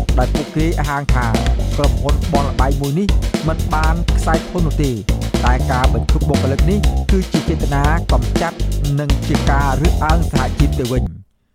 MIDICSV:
0, 0, Header, 1, 3, 480
1, 0, Start_track
1, 0, Tempo, 500417
1, 1764, Time_signature, 4, 2, 24, 8
1, 10614, End_track
2, 0, Start_track
2, 0, Title_t, "Fingered electric bass"
2, 0, Program_c, 0, 33
2, 85, Note_on_c, 0, 31, 101
2, 332, Note_off_c, 0, 31, 0
2, 562, Note_on_c, 0, 31, 95
2, 810, Note_off_c, 0, 31, 0
2, 1043, Note_on_c, 0, 33, 98
2, 1281, Note_off_c, 0, 33, 0
2, 1281, Note_on_c, 0, 35, 89
2, 1447, Note_off_c, 0, 35, 0
2, 1520, Note_on_c, 0, 30, 103
2, 1686, Note_off_c, 0, 30, 0
2, 1765, Note_on_c, 0, 28, 109
2, 1929, Note_off_c, 0, 28, 0
2, 2008, Note_on_c, 0, 28, 92
2, 2171, Note_off_c, 0, 28, 0
2, 2233, Note_on_c, 0, 28, 87
2, 2401, Note_off_c, 0, 28, 0
2, 2480, Note_on_c, 0, 31, 82
2, 2646, Note_off_c, 0, 31, 0
2, 2962, Note_on_c, 0, 30, 84
2, 3127, Note_off_c, 0, 30, 0
2, 3320, Note_on_c, 0, 28, 80
2, 3403, Note_off_c, 0, 28, 0
2, 3430, Note_on_c, 0, 28, 84
2, 3517, Note_off_c, 0, 28, 0
2, 3560, Note_on_c, 0, 30, 83
2, 3679, Note_off_c, 0, 30, 0
2, 3679, Note_on_c, 0, 31, 107
2, 3845, Note_off_c, 0, 31, 0
2, 3920, Note_on_c, 0, 31, 97
2, 4168, Note_off_c, 0, 31, 0
2, 4399, Note_on_c, 0, 31, 87
2, 4647, Note_off_c, 0, 31, 0
2, 4882, Note_on_c, 0, 33, 86
2, 5047, Note_off_c, 0, 33, 0
2, 5121, Note_on_c, 0, 35, 80
2, 5287, Note_off_c, 0, 35, 0
2, 5363, Note_on_c, 0, 38, 92
2, 5528, Note_off_c, 0, 38, 0
2, 5603, Note_on_c, 0, 38, 105
2, 5768, Note_off_c, 0, 38, 0
2, 5958, Note_on_c, 0, 38, 105
2, 6042, Note_off_c, 0, 38, 0
2, 6086, Note_on_c, 0, 42, 88
2, 6250, Note_off_c, 0, 42, 0
2, 6321, Note_on_c, 0, 38, 76
2, 6560, Note_on_c, 0, 36, 103
2, 6575, Note_off_c, 0, 38, 0
2, 6726, Note_off_c, 0, 36, 0
2, 7170, Note_on_c, 0, 38, 81
2, 7250, Note_off_c, 0, 38, 0
2, 7291, Note_on_c, 0, 31, 106
2, 7371, Note_off_c, 0, 31, 0
2, 7411, Note_on_c, 0, 30, 89
2, 7491, Note_off_c, 0, 30, 0
2, 7524, Note_on_c, 0, 31, 108
2, 7689, Note_off_c, 0, 31, 0
2, 7768, Note_on_c, 0, 31, 88
2, 8014, Note_off_c, 0, 31, 0
2, 8244, Note_on_c, 0, 31, 87
2, 8491, Note_off_c, 0, 31, 0
2, 8726, Note_on_c, 0, 33, 85
2, 8965, Note_off_c, 0, 33, 0
2, 8965, Note_on_c, 0, 35, 97
2, 9201, Note_on_c, 0, 30, 96
2, 9216, Note_off_c, 0, 35, 0
2, 9367, Note_off_c, 0, 30, 0
2, 9446, Note_on_c, 0, 28, 119
2, 9610, Note_off_c, 0, 28, 0
2, 9682, Note_on_c, 0, 28, 105
2, 9848, Note_off_c, 0, 28, 0
2, 9922, Note_on_c, 0, 28, 79
2, 10087, Note_off_c, 0, 28, 0
2, 10162, Note_on_c, 0, 38, 78
2, 10327, Note_off_c, 0, 38, 0
2, 10514, Note_on_c, 0, 35, 88
2, 10600, Note_off_c, 0, 35, 0
2, 10614, End_track
3, 0, Start_track
3, 0, Title_t, "Drums"
3, 84, Note_on_c, 9, 36, 100
3, 84, Note_on_c, 9, 42, 63
3, 180, Note_off_c, 9, 36, 0
3, 180, Note_off_c, 9, 42, 0
3, 201, Note_on_c, 9, 42, 54
3, 210, Note_on_c, 9, 38, 37
3, 297, Note_off_c, 9, 42, 0
3, 306, Note_off_c, 9, 38, 0
3, 335, Note_on_c, 9, 38, 121
3, 431, Note_off_c, 9, 38, 0
3, 451, Note_on_c, 9, 42, 35
3, 547, Note_off_c, 9, 42, 0
3, 572, Note_on_c, 9, 42, 76
3, 668, Note_off_c, 9, 42, 0
3, 690, Note_on_c, 9, 42, 61
3, 785, Note_off_c, 9, 42, 0
3, 809, Note_on_c, 9, 42, 90
3, 904, Note_off_c, 9, 42, 0
3, 927, Note_on_c, 9, 42, 34
3, 1023, Note_off_c, 9, 42, 0
3, 1045, Note_on_c, 9, 36, 86
3, 1049, Note_on_c, 9, 42, 64
3, 1052, Note_on_c, 9, 38, 33
3, 1141, Note_off_c, 9, 36, 0
3, 1145, Note_off_c, 9, 42, 0
3, 1148, Note_off_c, 9, 38, 0
3, 1169, Note_on_c, 9, 42, 54
3, 1171, Note_on_c, 9, 38, 32
3, 1265, Note_off_c, 9, 42, 0
3, 1267, Note_off_c, 9, 38, 0
3, 1290, Note_on_c, 9, 38, 127
3, 1386, Note_off_c, 9, 38, 0
3, 1405, Note_on_c, 9, 36, 100
3, 1409, Note_on_c, 9, 42, 32
3, 1500, Note_off_c, 9, 36, 0
3, 1505, Note_off_c, 9, 42, 0
3, 1529, Note_on_c, 9, 46, 60
3, 1625, Note_off_c, 9, 46, 0
3, 1644, Note_on_c, 9, 42, 53
3, 1650, Note_on_c, 9, 38, 35
3, 1740, Note_off_c, 9, 42, 0
3, 1746, Note_off_c, 9, 38, 0
3, 1764, Note_on_c, 9, 36, 104
3, 1765, Note_on_c, 9, 42, 105
3, 1860, Note_off_c, 9, 36, 0
3, 1861, Note_off_c, 9, 42, 0
3, 1889, Note_on_c, 9, 42, 36
3, 1985, Note_off_c, 9, 42, 0
3, 2005, Note_on_c, 9, 36, 101
3, 2008, Note_on_c, 9, 42, 66
3, 2101, Note_off_c, 9, 36, 0
3, 2104, Note_off_c, 9, 42, 0
3, 2125, Note_on_c, 9, 42, 54
3, 2134, Note_on_c, 9, 38, 37
3, 2221, Note_off_c, 9, 42, 0
3, 2230, Note_off_c, 9, 38, 0
3, 2252, Note_on_c, 9, 38, 105
3, 2348, Note_off_c, 9, 38, 0
3, 2482, Note_on_c, 9, 36, 77
3, 2486, Note_on_c, 9, 42, 63
3, 2578, Note_off_c, 9, 36, 0
3, 2582, Note_off_c, 9, 42, 0
3, 2603, Note_on_c, 9, 42, 59
3, 2698, Note_off_c, 9, 42, 0
3, 2721, Note_on_c, 9, 42, 96
3, 2817, Note_off_c, 9, 42, 0
3, 2962, Note_on_c, 9, 36, 86
3, 2963, Note_on_c, 9, 42, 65
3, 3058, Note_off_c, 9, 36, 0
3, 3059, Note_off_c, 9, 42, 0
3, 3090, Note_on_c, 9, 42, 52
3, 3093, Note_on_c, 9, 38, 34
3, 3186, Note_off_c, 9, 42, 0
3, 3189, Note_off_c, 9, 38, 0
3, 3206, Note_on_c, 9, 38, 127
3, 3302, Note_off_c, 9, 38, 0
3, 3446, Note_on_c, 9, 42, 63
3, 3542, Note_off_c, 9, 42, 0
3, 3557, Note_on_c, 9, 42, 51
3, 3563, Note_on_c, 9, 38, 37
3, 3653, Note_off_c, 9, 42, 0
3, 3659, Note_off_c, 9, 38, 0
3, 3678, Note_on_c, 9, 42, 91
3, 3679, Note_on_c, 9, 36, 112
3, 3774, Note_off_c, 9, 42, 0
3, 3775, Note_off_c, 9, 36, 0
3, 3797, Note_on_c, 9, 42, 36
3, 3892, Note_off_c, 9, 42, 0
3, 3915, Note_on_c, 9, 42, 65
3, 3918, Note_on_c, 9, 36, 104
3, 4011, Note_off_c, 9, 42, 0
3, 4014, Note_off_c, 9, 36, 0
3, 4033, Note_on_c, 9, 42, 52
3, 4042, Note_on_c, 9, 38, 33
3, 4129, Note_off_c, 9, 42, 0
3, 4138, Note_off_c, 9, 38, 0
3, 4164, Note_on_c, 9, 38, 109
3, 4260, Note_off_c, 9, 38, 0
3, 4395, Note_on_c, 9, 42, 70
3, 4491, Note_off_c, 9, 42, 0
3, 4515, Note_on_c, 9, 42, 56
3, 4611, Note_off_c, 9, 42, 0
3, 4639, Note_on_c, 9, 42, 104
3, 4735, Note_off_c, 9, 42, 0
3, 4762, Note_on_c, 9, 42, 34
3, 4858, Note_off_c, 9, 42, 0
3, 4879, Note_on_c, 9, 36, 87
3, 4880, Note_on_c, 9, 42, 64
3, 4975, Note_off_c, 9, 36, 0
3, 4976, Note_off_c, 9, 42, 0
3, 5002, Note_on_c, 9, 42, 57
3, 5005, Note_on_c, 9, 38, 30
3, 5098, Note_off_c, 9, 42, 0
3, 5101, Note_off_c, 9, 38, 0
3, 5125, Note_on_c, 9, 38, 127
3, 5220, Note_off_c, 9, 38, 0
3, 5243, Note_on_c, 9, 36, 99
3, 5339, Note_off_c, 9, 36, 0
3, 5366, Note_on_c, 9, 46, 64
3, 5462, Note_off_c, 9, 46, 0
3, 5481, Note_on_c, 9, 42, 48
3, 5487, Note_on_c, 9, 38, 36
3, 5577, Note_off_c, 9, 42, 0
3, 5583, Note_off_c, 9, 38, 0
3, 5600, Note_on_c, 9, 42, 94
3, 5602, Note_on_c, 9, 36, 112
3, 5696, Note_off_c, 9, 42, 0
3, 5698, Note_off_c, 9, 36, 0
3, 5841, Note_on_c, 9, 42, 61
3, 5842, Note_on_c, 9, 36, 103
3, 5937, Note_off_c, 9, 36, 0
3, 5937, Note_off_c, 9, 42, 0
3, 5955, Note_on_c, 9, 42, 53
3, 6050, Note_off_c, 9, 42, 0
3, 6083, Note_on_c, 9, 38, 106
3, 6179, Note_off_c, 9, 38, 0
3, 6201, Note_on_c, 9, 42, 38
3, 6297, Note_off_c, 9, 42, 0
3, 6317, Note_on_c, 9, 42, 66
3, 6319, Note_on_c, 9, 36, 84
3, 6413, Note_off_c, 9, 42, 0
3, 6415, Note_off_c, 9, 36, 0
3, 6434, Note_on_c, 9, 42, 55
3, 6529, Note_off_c, 9, 42, 0
3, 6555, Note_on_c, 9, 42, 89
3, 6561, Note_on_c, 9, 36, 89
3, 6651, Note_off_c, 9, 42, 0
3, 6657, Note_off_c, 9, 36, 0
3, 6683, Note_on_c, 9, 42, 37
3, 6779, Note_off_c, 9, 42, 0
3, 6800, Note_on_c, 9, 42, 71
3, 6801, Note_on_c, 9, 36, 92
3, 6804, Note_on_c, 9, 38, 33
3, 6896, Note_off_c, 9, 42, 0
3, 6897, Note_off_c, 9, 36, 0
3, 6899, Note_off_c, 9, 38, 0
3, 6923, Note_on_c, 9, 42, 57
3, 6925, Note_on_c, 9, 38, 33
3, 7019, Note_off_c, 9, 42, 0
3, 7021, Note_off_c, 9, 38, 0
3, 7044, Note_on_c, 9, 38, 127
3, 7140, Note_off_c, 9, 38, 0
3, 7287, Note_on_c, 9, 46, 69
3, 7383, Note_off_c, 9, 46, 0
3, 7404, Note_on_c, 9, 42, 48
3, 7500, Note_off_c, 9, 42, 0
3, 7524, Note_on_c, 9, 42, 98
3, 7525, Note_on_c, 9, 36, 119
3, 7620, Note_off_c, 9, 42, 0
3, 7621, Note_off_c, 9, 36, 0
3, 7647, Note_on_c, 9, 42, 35
3, 7743, Note_off_c, 9, 42, 0
3, 7763, Note_on_c, 9, 42, 62
3, 7764, Note_on_c, 9, 36, 103
3, 7859, Note_off_c, 9, 42, 0
3, 7860, Note_off_c, 9, 36, 0
3, 7885, Note_on_c, 9, 42, 54
3, 7894, Note_on_c, 9, 38, 34
3, 7981, Note_off_c, 9, 42, 0
3, 7990, Note_off_c, 9, 38, 0
3, 8016, Note_on_c, 9, 38, 106
3, 8112, Note_off_c, 9, 38, 0
3, 8131, Note_on_c, 9, 42, 36
3, 8227, Note_off_c, 9, 42, 0
3, 8246, Note_on_c, 9, 42, 72
3, 8342, Note_off_c, 9, 42, 0
3, 8362, Note_on_c, 9, 42, 64
3, 8458, Note_off_c, 9, 42, 0
3, 8483, Note_on_c, 9, 42, 85
3, 8579, Note_off_c, 9, 42, 0
3, 8609, Note_on_c, 9, 42, 33
3, 8705, Note_off_c, 9, 42, 0
3, 8726, Note_on_c, 9, 36, 87
3, 8726, Note_on_c, 9, 42, 67
3, 8729, Note_on_c, 9, 38, 35
3, 8821, Note_off_c, 9, 36, 0
3, 8822, Note_off_c, 9, 42, 0
3, 8825, Note_off_c, 9, 38, 0
3, 8847, Note_on_c, 9, 42, 56
3, 8849, Note_on_c, 9, 38, 34
3, 8943, Note_off_c, 9, 42, 0
3, 8945, Note_off_c, 9, 38, 0
3, 8965, Note_on_c, 9, 38, 127
3, 9061, Note_off_c, 9, 38, 0
3, 9086, Note_on_c, 9, 36, 104
3, 9091, Note_on_c, 9, 42, 36
3, 9182, Note_off_c, 9, 36, 0
3, 9187, Note_off_c, 9, 42, 0
3, 9210, Note_on_c, 9, 46, 70
3, 9306, Note_off_c, 9, 46, 0
3, 9325, Note_on_c, 9, 42, 53
3, 9421, Note_off_c, 9, 42, 0
3, 9445, Note_on_c, 9, 36, 111
3, 9445, Note_on_c, 9, 42, 103
3, 9541, Note_off_c, 9, 36, 0
3, 9541, Note_off_c, 9, 42, 0
3, 9564, Note_on_c, 9, 42, 38
3, 9660, Note_off_c, 9, 42, 0
3, 9682, Note_on_c, 9, 42, 67
3, 9684, Note_on_c, 9, 36, 100
3, 9778, Note_off_c, 9, 42, 0
3, 9780, Note_off_c, 9, 36, 0
3, 9805, Note_on_c, 9, 42, 56
3, 9901, Note_off_c, 9, 42, 0
3, 9933, Note_on_c, 9, 38, 102
3, 10029, Note_off_c, 9, 38, 0
3, 10047, Note_on_c, 9, 42, 34
3, 10143, Note_off_c, 9, 42, 0
3, 10165, Note_on_c, 9, 36, 77
3, 10166, Note_on_c, 9, 42, 68
3, 10260, Note_off_c, 9, 36, 0
3, 10262, Note_off_c, 9, 42, 0
3, 10288, Note_on_c, 9, 42, 57
3, 10383, Note_off_c, 9, 42, 0
3, 10406, Note_on_c, 9, 42, 96
3, 10502, Note_off_c, 9, 42, 0
3, 10614, End_track
0, 0, End_of_file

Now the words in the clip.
ដោយពួកគេអះអាងថាក្រុមហ៊ុនបនលបែងមួយនេះមិនបានខ្សែធននោះទេតែការបញ្ឈប់បុគ្គលិកនេះគឺជាចេតនាកំចាត់និងជាការរើសអើងសហជីពទៅវិញ